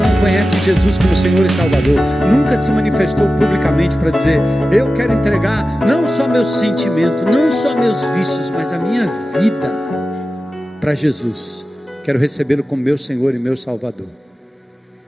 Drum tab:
RD |xxxxxxxxxxxxxxxx|----------------|----------------|----------------|
HH |--------------o-|----------------|----------------|----------------|
SD |---oo-------o---|----------------|----------------|----------------|
T1 |-------------o--|----------------|----------------|----------------|
T2 |--------------o-|----------------|----------------|----------------|
FT |---------------o|----------------|----------------|----------------|
BD |o-----o-o-------|----------------|----------------|----------------|

RD |----------------|----------------|----------------|
HH |----------------|----------------|----------------|
SD |----------------|----------------|----------------|
T1 |----------------|----------------|----------------|
T2 |----------------|----------------|----------------|
FT |----------------|----------------|----------------|
BD |----------------|----------------|----------------|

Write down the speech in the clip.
não conhece Jesus como Senhor e Salvador, nunca se manifestou publicamente para dizer: Eu quero entregar não só meus sentimentos, não só meus vícios, mas a minha vida para Jesus. Quero recebê-lo como meu Senhor e meu Salvador.